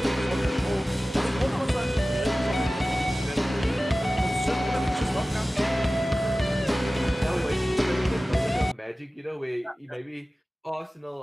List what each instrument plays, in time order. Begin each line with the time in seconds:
Already playing: electric slide guitar B4
0.03 fingered electric bass B1, snare, open hi-hat
0.31 open hi-hat
0.45 kick, snare
0.58 fingered electric bass B1, kick, open hi-hat
0.86 fingered electric bass B1, open hi-hat
1.13 fingered electric bass B1, snare, open hi-hat
1.41 kick, open hi-hat
1.69 fingered electric bass B1, electric slide guitar B4, kick, open hi-hat
1.97 fingered electric bass B1, electric slide guitar D5, kick, open hi-hat
2.24 fingered electric bass B1, electric slide guitar E5, snare, open hi-hat
2.52 electric slide guitar F#5, open hi-hat
2.66 electric slide guitar A5, kick, snare
2.80 fingered electric bass B1, electric slide guitar F#5, kick, open hi-hat
3.08 fingered electric bass B1, open hi-hat
3.35 fingered electric bass B1, snare, open hi-hat
3.63 electric slide guitar B4, kick, open hi-hat
3.78 electric slide guitar D5
3.91 fingered electric bass B1, electric slide guitar E5, kick, open hi-hat
4.05 electric slide guitar F#5
4.18 fingered electric bass B1, electric slide guitar F#5, kick, open hi-hat
4.46 fingered electric bass B1, snare, open hi-hat
4.74 open hi-hat
4.88 kick, snare
5.01 fingered electric bass B1, kick, open hi-hat
5.29 fingered electric bass B1, open hi-hat
5.57 fingered electric bass B1, electric slide guitar E5, snare, open hi-hat
5.84 electric slide guitar E5, kick, open hi-hat
6.12 fingered electric bass B1, kick, open hi-hat
6.39 fingered electric bass B1, electric slide guitar D5, kick, open hi-hat
6.67 fingered electric bass B1, electric slide guitar B4, snare, open hi-hat
6.94 electric slide guitar B4, open hi-hat
7.08 kick
7.21 fingered electric bass B1, kick, open hi-hat
7.49 fingered electric bass B1, electric slide guitar F#4, open hi-hat
7.77 fingered electric bass B1, snare, open hi-hat
8.05 kick, open hi-hat
8.33 fingered electric bass B1, electric slide guitar E5, kick, open hi-hat
8.49 electric slide guitar F#5
8.61 fingered electric bass B1, kick, open hi-hat